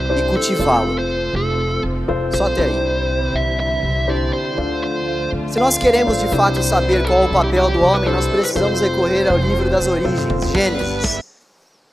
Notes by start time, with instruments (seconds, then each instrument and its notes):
Already playing: upright bass C2, upright piano C3 D4 E4 G4 C5, string section D3 E3 G3 C4 E4, lead electric guitar C5
0.09 upright piano D4 E4 G4 C5
0.36 lead electric guitar A4
0.58 upright bass F1, string section F3 A3, upright piano C4 F4 A4 C5
0.99 lead electric guitar C5
1.33 upright bass F1, lead electric guitar A4
1.83 upright bass F1
2.08 upright bass F1, upright piano C4 F4 A4 C5
2.33 upright bass B1, lead electric guitar C5
2.58 upright bass C2, upright piano C3 D4 E4 G4 C5, string section D3 E3 G3 E4
3.33 upright bass C2, lead electric guitar E5
3.60 lead electric guitar E5
3.83 upright bass C2
4.07 upright piano D4 E4 G4 C5, lead electric guitar D5
4.33 lead electric guitar C5
4.58 upright bass D2, upright piano D3 D4 F4 A4 C5, string section F3 A3 F4
4.84 lead electric guitar C5
5.32 upright bass D2
5.58 lead electric guitar F5
5.82 upright bass D2
6.07 upright bass A1, upright piano D4 F4 A4 C5
6.32 upright bass C2, upright piano C3 D4 E4 G4 C5, string section D3 E3 G3 E4, lead electric guitar C5
6.57 lead electric guitar C5
6.93 lead electric guitar B4
7.05 lead electric guitar A4
7.31 upright bass C2
7.44 lead electric guitar G4
7.57 lead electric guitar G4
7.81 upright bass C2
7.94 lead electric guitar B4
8.06 upright piano D4 E4 G4 C5, lead electric guitar A4
8.44 lead electric guitar B4
8.55 upright bass F1, string section F3 A3 C4, upright piano C4 F4 A4 C5, lead electric guitar C5
9.30 upright bass F1
9.80 upright bass F1
10.04 upright bass F1, upright piano C4 F4 A4 C5, high tom
10.18 mid tom
10.29 upright bass F1, mid tom
10.42 floor tom
10.54 upright bass G1, clean electric guitar G2 D3 G3 B3 D4 B4, upright piano G2 B3 D4 G4, string section D3 G3 B3, lead electric guitar B4, kick, crash
10.79 clean electric guitar G3 B3 D4 B4, closed hi-hat, floor tom
11.04 clean electric guitar G3 B3 D4 B4, lead electric guitar E5, kick, snare, clap, closed hi-hat